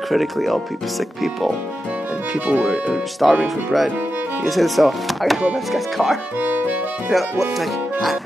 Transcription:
0.00 0.14 C#5 medium
0.11 0.38 F#2 medium
0.11 0.76 A#4 medium
0.46 0.65 F#3 soft
0.46 0.65 A#3 soft
0.46 0.65 C#4 soft
0.46 0.65 F4 medium
0.81 0.99 F#3 medium
0.81 1.00 A#3 medium
0.81 1.00 C#4 medium
0.81 1.00 F4 medium
1.15 1.41 D#3 medium
1.15 1.47 A#3 medium
1.15 1.52 F#4 medium
1.50 1.68 F#3 medium
1.50 1.69 A#3 soft
1.50 1.67 C#4 medium
1.50 1.69 C#4 medium
1.50 1.69 D#4 medium
1.50 1.69 G#4 medium
1.69 1.84 C#4 medium
1.69 1.85 A#4 medium
1.84 2.03 F#3 medium
1.84 2.03 A#3 medium
1.84 2.03 C#4 medium
1.84 2.03 D#4 medium
1.84 2.03 F#4 medium
1.84 2.02 C#5 medium
2.04 2.19 F4 medium
2.04 2.20 C#5 medium
2.18 2.44 B2 medium
2.18 2.37 D#4 medium
2.18 2.39 B4 medium
2.38 2.53 F#4 medium
2.38 2.54 D#5 medium
2.52 2.71 F#3 medium
2.52 2.71 B3 soft
2.52 2.71 C#4 soft
2.52 2.72 D#4 medium
2.52 3.03 F#4 medium
2.52 3.02 C#5 loud
2.86 3.05 F#3 medium
2.86 3.05 B3 medium
2.86 3.05 C#4 medium
2.86 3.05 D#4 medium
3.21 3.47 E2 medium
3.21 3.54 G#3 medium
3.21 3.58 E4 medium
3.54 3.73 G#3 medium
3.54 3.73 B3 soft
3.54 3.73 B3 medium
3.54 3.73 D#4 medium
3.54 3.74 E4 medium
3.58 3.76 F#4 medium
3.77 3.90 B3 medium
3.77 3.91 G#4 medium
3.88 4.07 G#3 medium
3.88 4.08 B3 medium
3.88 4.08 D#4 medium
3.88 4.08 E4 medium
3.88 4.08 B4 medium
4.09 4.24 D#4 medium
4.09 4.25 B4 medium
4.25 4.50 F#2 medium
4.25 4.43 C#4 medium
4.25 4.44 A#4 loud
4.45 4.58 F4 medium
4.45 4.60 C#5 medium
4.58 4.77 F#3 soft
4.58 4.77 A#3 medium
4.58 4.77 C#4 soft
4.58 5.09 C#4 medium
4.58 4.77 F4 medium
4.58 5.09 A#4 medium
4.93 5.12 F#3 medium
4.93 5.12 A#3 soft
4.93 5.12 C#4 soft
4.93 5.12 F4 medium
5.27 5.53 D3 medium
5.27 5.61 D4 medium
5.27 5.64 A4 medium
5.62 5.80 F#3 medium
5.62 5.80 A3 soft
5.62 5.80 D4 medium
5.62 5.81 F#4 medium
5.62 5.82 B4 loud
5.83 5.97 E4 medium
5.83 5.98 C#5 medium
5.96 6.14 F#3 medium
5.96 6.15 A3 medium
5.96 6.15 D4 medium
5.96 6.15 F#4 medium
5.96 6.16 D5 medium
6.17 6.30 F#4 medium
6.17 6.32 D5 medium
6.31 6.57 B2 medium
6.31 6.63 D#4 medium
6.31 6.67 B4 loud
6.64 6.83 F#3 soft
6.64 6.83 B3 medium
6.64 6.83 D#4 medium
6.64 6.83 F#4 medium
6.64 6.84 C#5 loud
6.83 6.99 F#4 medium
6.83 6.99 D#5 loud
6.98 7.17 F#3 medium
6.98 7.17 B3 medium
6.98 7.17 D#4 medium
6.98 7.18 F#4 medium
6.98 7.17 B4 medium
6.98 7.15 F#5 medium
7.17 7.34 A#4 medium
7.17 7.33 F#5 loud
7.33 7.59 C#3 medium
7.33 7.65 B3 loud
7.33 7.68 G#4 loud
7.66 7.85 G#3 medium
7.66 7.85 B3 medium
7.66 7.85 C#4 soft
7.66 7.85 C#4 medium
7.66 7.85 F4 medium
7.66 7.84 A#4 loud
7.90 8.18 F4 medium
7.90 8.18 C#5 loud
8.00 8.18 G#3 medium
8.00 8.18 B3 medium
8.00 8.18 C#4 medium
8.00 8.18 F4 medium

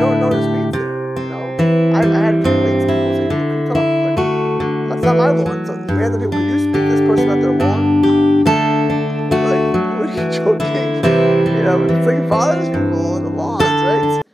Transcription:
0.00 0.73 A2 medium
0.00 0.73 D3 medium
0.00 0.68 A3 medium
0.00 0.69 D4 medium
0.00 0.31 E4 medium
0.31 0.68 G4 soft
0.73 1.59 C3 medium
1.16 2.44 C4 soft
1.59 3.25 E3 medium
1.59 2.87 E4 soft
2.02 3.31 G3 medium
2.44 3.25 G2 medium
2.44 3.26 C4 medium
2.88 3.74 E4 medium
3.30 4.59 D3 medium
3.75 4.17 E4 medium
4.17 5.83 A3 soft
4.17 5.83 F#4 medium
4.60 5.02 D3 medium
5.03 5.45 E3 medium
5.46 5.88 F#3 medium
5.89 7.59 G2 medium
6.32 7.59 D4 soft
6.74 8.44 D3 medium
6.74 8.02 G4 soft
7.18 8.41 B3 soft
7.60 8.40 G2 medium
7.60 8.41 D4 medium
8.03 8.40 G4 medium
8.46 9.74 D3 medium
8.46 9.30 A3 soft
8.46 8.88 D4 soft
8.46 9.31 A4 loud
8.90 10.98 D4 soft
9.31 10.97 A3 medium
9.31 10.59 F#4 medium
9.74 10.17 F#3 medium
10.17 10.60 E3 medium
10.60 11.03 D3 medium
10.60 11.02 E4 medium
11.03 11.89 C3 medium
11.03 11.88 E3 soft
11.03 11.45 G3 soft
11.03 12.31 C4 soft
11.03 13.17 E4 medium
11.46 13.60 G3 soft
11.89 13.55 E3 medium
12.32 13.55 C4 soft
12.74 13.54 G2 medium
13.59 14.22 D3 medium
13.59 14.22 A4 loud
14.03 14.22 D4 soft

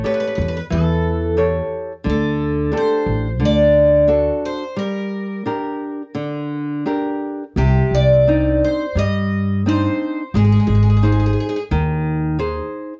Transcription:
0.04 0.57 G4 soft
0.04 0.57 A4 soft
0.04 0.13 B4 medium
0.04 0.58 C#5 soft
0.14 0.19 B4 medium
0.20 0.26 B4 medium
0.27 0.34 B4 soft
0.35 0.59 E2 medium
0.35 0.40 B4 medium
0.41 0.47 B4 medium
0.48 0.56 B4 medium
0.57 0.63 B4 medium
0.70 1.59 E2 medium
0.70 1.35 E3 medium
0.70 1.34 A4 medium
1.37 1.91 G4 soft
1.37 1.91 A4 soft
1.37 1.92 C#5 medium
2.04 2.71 D2 medium
2.04 2.70 D3 medium
2.09 2.77 A4 medium
2.72 3.26 D4 soft
2.72 3.27 G4 soft
2.72 3.27 A4 soft
2.77 3.45 C5 medium
3.06 3.40 A1 medium
3.40 4.29 D2 medium
3.40 4.06 D3 medium
3.45 4.07 D5 medium
4.08 4.63 D4 soft
4.08 4.63 F#4 soft
4.08 4.63 A4 soft
4.45 4.76 C5 medium
4.77 5.44 G3 medium
4.77 6.82 A#4 medium
5.46 6.01 D4 soft
5.46 6.01 G4 soft
5.46 6.02 A#4 soft
6.15 6.83 D3 medium
6.86 7.43 D4 soft
6.86 7.43 G4 soft
6.86 7.43 A#4 soft
7.56 7.79 C2 medium
7.56 8.25 C3 medium
7.56 7.94 G4 medium
7.91 8.59 C2 medium
7.91 8.64 D5 medium
8.27 8.83 C4 soft
8.27 8.83 D4 soft
8.27 8.84 D#4 soft
8.64 8.96 C5 medium
8.95 9.85 G2 medium
8.95 9.64 G3 medium
8.95 9.68 D#5 loud
9.66 10.21 C4 soft
9.66 10.21 D4 soft
9.66 10.22 D#4 medium
9.66 10.36 C5 medium
10.34 10.57 G#1 medium
10.34 11.01 G#3 medium
10.34 10.43 G#4 medium
10.44 10.50 G#4 soft
10.52 10.58 G#4 medium
10.60 10.65 G#4 soft
10.67 11.35 G#1 medium
10.67 10.73 G#4 medium
10.75 10.80 G#4 soft
10.83 10.88 G#4 soft
10.90 10.95 G#4 soft
10.97 11.03 G#4 medium
11.03 11.58 D#4 soft
11.03 11.58 G#4 soft
11.03 11.10 G#4 soft
11.03 11.58 C5 medium
11.12 11.18 G#4 medium
11.20 11.25 G#4 soft
11.26 11.32 G#4 medium
11.33 11.39 G#4 soft
11.40 11.47 G#4 medium
11.49 11.55 G#4 medium
11.56 11.62 G#4 medium
11.71 12.59 D#2 medium
11.71 12.37 D#3 medium
12.39 12.93 D#4 soft
12.39 12.93 G#4 soft
12.39 12.93 C5 medium

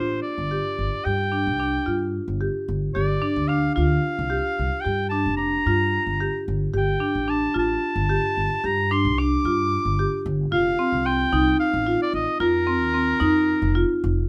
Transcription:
0.00 0.17 A1 medium
0.00 0.28 F4 medium
0.00 0.20 C5 medium
0.22 1.06 D5 medium
0.38 0.58 G1 medium
0.51 0.82 G4 medium
0.79 0.89 G1 medium
1.05 1.48 G2 medium
1.05 1.21 G4 medium
1.05 2.13 G5 medium
1.32 1.47 D4 medium
1.47 1.77 C2 medium
1.60 1.75 D4 medium
1.86 2.18 G2 medium
1.86 2.18 F4 medium
2.28 2.48 G1 medium
2.41 2.72 G4 medium
2.68 2.89 G1 medium
2.94 3.16 G1 medium
2.94 3.11 G4 medium
2.94 3.49 D5 medium
3.22 3.37 D4 medium
3.36 3.67 D2 medium
3.47 3.65 D4 medium
3.47 3.74 F5 medium
3.75 3.97 D2 medium
3.75 4.07 F4 medium
3.75 4.82 F5 medium
4.19 4.39 C2 medium
4.30 4.61 G4 medium
4.59 4.69 C2 medium
4.81 5.00 G4 medium
4.81 5.09 G5 medium
4.86 5.27 G2 medium
5.09 5.27 D4 medium
5.09 5.36 A5 medium
5.26 5.56 F1 medium
5.37 5.54 D4 medium
5.37 6.42 A#5 medium
5.66 5.97 G2 medium
5.66 5.98 F4 medium
6.07 6.27 G1 medium
6.20 6.52 G4 medium
6.48 6.68 G1 medium
6.74 6.95 G1 medium
6.74 6.89 G4 medium
6.78 7.31 G5 medium
7.00 7.16 D4 medium
7.15 7.46 A1 medium
7.28 7.44 D4 medium
7.28 7.56 A5 medium
7.54 7.76 A1 medium
7.54 7.86 F4 medium
7.59 8.67 A5 medium
7.96 8.16 G1 medium
8.09 8.41 G4 medium
8.37 8.47 G1 medium
8.64 9.06 G2 medium
8.64 8.79 G4 medium
8.64 8.93 A#5 medium
8.91 9.07 D4 medium
8.91 9.20 C6 medium
9.05 9.35 C2 medium
9.18 9.34 D4 medium
9.18 10.26 D6 medium
9.45 9.75 G2 medium
9.45 9.76 F4 medium
9.85 10.06 G1 medium
9.99 10.30 G4 medium
10.26 10.46 G1 medium
10.52 10.73 F1 medium
10.52 10.68 F4 medium
10.52 11.07 F5 medium
10.79 10.95 C4 medium
10.92 11.23 C2 medium
11.06 11.22 C4 medium
11.06 11.59 G5 loud
11.32 11.53 C2 medium
11.32 11.64 D#4 medium
11.60 11.98 F5 medium
11.73 11.94 A1 medium
11.87 12.18 F4 medium
12.02 12.14 D5 medium
12.13 12.24 A1 medium
12.13 12.39 D#5 medium
12.40 12.81 F2 medium
12.40 12.56 F4 medium
12.40 13.99 A#4 medium
12.67 12.83 C4 medium
12.81 13.12 D#2 medium
12.94 13.10 C4 medium
13.20 13.52 F2 medium
13.20 13.52 D#4 medium
13.62 13.83 F1 medium
13.75 14.07 F4 medium
14.04 14.24 F1 loud

